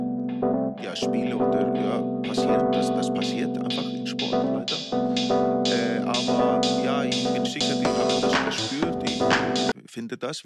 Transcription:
Already playing: tine electric piano C3 G3 A3 B3
0.29 open hi-hat
0.42 tine electric piano C3 G3 A3 B3
0.53 tine electric piano C3 G3 A3 C4
0.78 open hi-hat
1.02 tine electric piano C3 G3 A3 B3
1.26 open hi-hat
1.39 tine electric piano C3 G3 A3 B3
1.75 open hi-hat
2.24 open hi-hat
2.37 tine electric piano C3 G3 A3 B3
2.48 tine electric piano C3 G3 A3 B3
2.73 open hi-hat
3.22 open hi-hat
3.70 open hi-hat
4.19 open hi-hat
4.32 tine electric piano C3 G3 A3 B3
4.43 tine electric piano C3 G3 A3 C4
4.68 open hi-hat
4.92 tine electric piano C3 G3 A3 B3
5.17 open hi-hat
5.30 tine electric piano C3 G3 A3 B3
5.65 open hi-hat
6.14 open hi-hat
6.27 tine electric piano C3 G3 A3 B3
6.38 tine electric piano C3 G3 A3 B3
6.63 open hi-hat
7.12 open hi-hat
7.25 tine electric piano C3 G3 A3 B3
7.60 tine electric piano C3 G3 A3 B3, open hi-hat
7.85 analog synth bass A1, tine electric piano C3 G3 A3 B3, kick, crash
8.09 analog synth bass A1, open hi-hat
8.22 tine electric piano C3 G3 A3 B3
8.33 tine electric piano C3 A3 C4, kick, clap
8.47 analog synth bass A1, cross-stick
8.58 analog synth bass A2, open hi-hat
8.82 tine electric piano C3 G3 A3 B3, kick
8.96 analog synth bass E2
9.07 kick, open hi-hat
9.20 analog synth bass A2, tine electric piano C3 G3 A3 B3
9.31 kick, clap
9.56 analog synth bass G1, open hi-hat

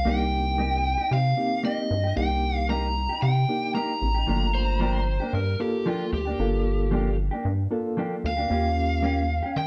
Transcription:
0.05 analog synth bass C2, clean electric guitar A#3 D#4 G4, reed electric piano A#3 D4 D#4 G4, lead electric guitar G5
0.58 clean electric guitar A#3 D#4 G4
0.98 clean electric guitar D#4 G4
1.11 analog synth bass C3, lead electric guitar F5
1.37 reed electric piano A#3 C4 D#4 G4
1.63 clean electric guitar A#3 D#4 G4, lead electric guitar D#5
1.91 analog synth bass G2
2.04 clean electric guitar D#4 G4
2.16 analog synth bass C2, reed electric piano A#3 D4 D#4 G4, lead electric guitar G5
2.69 clean electric guitar A#3 D#4 G4, lead electric guitar A#5
3.09 clean electric guitar D#4 G4
3.22 analog synth bass C3, lead electric guitar G5
3.49 reed electric piano A#3 D4 D#4 G4
3.74 clean electric guitar A#3 D#4 G4, lead electric guitar A#5
4.02 analog synth bass A1
4.14 clean electric guitar D#4 G4
4.27 analog synth bass G1, clean electric guitar F3 A#3 D4 G4, reed electric piano A3 A#3 D4 F4
4.55 electric slide guitar C5
4.80 clean electric guitar F3 A#3 D4 G4
5.20 clean electric guitar A#3 D4 G4
5.33 analog synth bass G2, electric slide guitar A#4
5.60 reed electric piano A#3 D4 F4 A4, electric slide guitar G4
5.86 clean electric guitar F3 A#3 D4 G4, electric slide guitar F4
6.13 analog synth bass D2, electric slide guitar G4
6.25 clean electric guitar A#3 D4 G4
6.39 analog synth bass G1, reed electric piano A#3 D4 F4 A4
6.91 clean electric guitar F3 A#3 D4 G4
7.31 clean electric guitar A#3 D4 G4
7.45 analog synth bass G2
7.71 reed electric piano A#3 D4 F4 A4
7.97 clean electric guitar F3 A#3 D4 G4
8.24 analog synth bass D2, lead electric guitar F5
8.37 clean electric guitar A#3 D4 G4
8.50 analog synth bass D#2, reed electric piano A#3 C#4 F4 G4, clean electric guitar A#3 C#4 G4
9.03 clean electric guitar A#3 C#4 G4
9.43 clean electric guitar C#4 G4
9.56 analog synth bass D#3, lead electric guitar G5

